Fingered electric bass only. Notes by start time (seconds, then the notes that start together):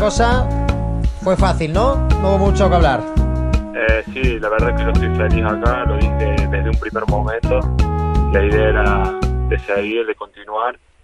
0.16 A1
0.32 A1
0.69 A1
1.40 B1
1.75 A1
1.94 B1
2.11 D#2
2.47 C#2
3.17 B1
4.59 A1
4.95 E2
5.85 C#2
6.01 C#2
6.38 C#2
7.09 B1
7.44 A1
7.63 B1
7.79 D#2
8.16 C#2
8.51 B1
8.70 G#1
8.87 A1
9.23 B1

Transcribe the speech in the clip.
cosa, fue fácil, ¿no? No hubo mucho que hablar. Eh, sí, la verdad es que yo estoy feliz acá, lo dije desde un primer momento. La idea era de seguir, de continuar.